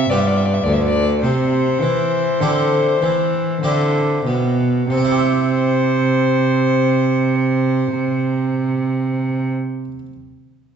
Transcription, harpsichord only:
0.11 G2 B3 F4 G4
0.66 D2
1.24 C3
1.83 E3
2.42 D3 C4 E4 G4
3.02 E3
3.63 D3 C4 E4 G4
4.27 B2
4.90 C3
4.97 C4
5.04 E4
5.12 G4
5.19 E5

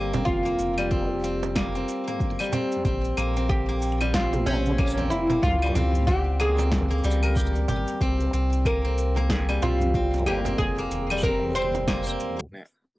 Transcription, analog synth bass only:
Already playing: G1
0.27 F1
0.59 F1
2.85 A#1
3.17 A#1
4.46 A#1
5.11 F1
5.43 C#2
5.75 C#2
7.04 C#2
7.69 G#1
8.01 C2
8.33 C2
9.62 C2
10.27 G1
10.59 F1
10.91 F1

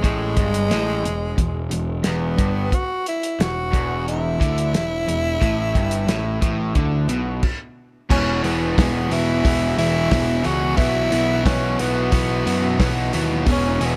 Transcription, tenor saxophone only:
0.05 G#3
2.07 B3
2.74 F#4
3.08 E4
3.42 F#4
4.09 E4
8.11 C#4
8.44 B3
8.79 B3
9.13 E4
9.78 E4
10.46 F#4
10.77 E4
11.47 C#4
11.80 B3
13.52 C#4
13.86 B3

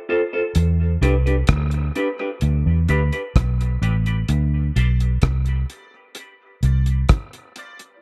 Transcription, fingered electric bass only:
0.56 E2
1.01 C2
1.49 D2
2.42 D2
2.66 E2
2.89 D2
3.36 B1
3.82 A1
4.29 D2
4.76 B1
5.23 C2
6.63 C2

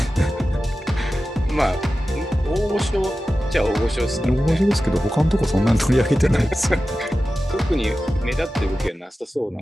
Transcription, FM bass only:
0.16 C2
0.40 F2
0.64 F1
1.12 F1
1.36 F1
1.60 F1
1.84 C2
2.08 C2
2.32 D2
2.56 F1
3.28 F1
3.52 F1
3.76 C2
4.00 C2
4.24 F2
4.48 C2
4.96 F1
5.20 F1
5.44 F1
5.68 C2
5.92 C2
6.16 D2
6.40 C2
7.12 F1
7.36 F1
7.60 C2
7.84 C2
8.08 F2
8.32 F1
8.80 F1

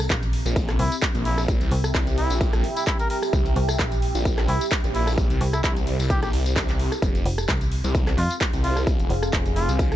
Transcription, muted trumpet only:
0.79 E4
1.25 E4
2.18 E4
2.76 E4
2.87 E4
3.00 A#4
3.10 A#4
4.49 E4
4.95 E4
5.53 E4
5.64 E4
6.10 G4
6.23 G4
8.18 F4
8.64 F4
9.56 F4

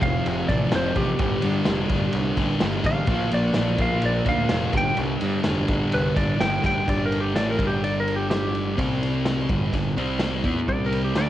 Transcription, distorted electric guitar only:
Already playing: F2 C3 F3
0.48 C3 F3
0.70 F2 C3 F3
0.94 C3 F3
1.17 G2 D3 G3
1.42 D3 G3
1.65 G2 D3 G3
2.37 D3 G3
2.60 G2 D3 G3
2.84 D3 G3
3.08 A#2 F3 A#3
3.32 F3 A#3
3.54 A#2 F3 A#3
4.25 F3 A#3
4.50 A#2 F3 A#3
4.74 G2 D3 G3
4.96 G2 D3 G3
5.22 D3 G3
5.46 G2 D3 G3
6.16 D3 G3
6.40 G2 D3 G3
6.63 D3 G3
6.88 G2 D3 G3
7.35 A2 E3 A3
7.58 G2 D3 G3
8.75 C3 G3 C4
9.50 G2 D3 G3
9.75 G2 D3
9.97 C3 G3 C4
10.45 E3 B3 E4
10.68 C3 G3 C4
11.15 D3 A3 D4

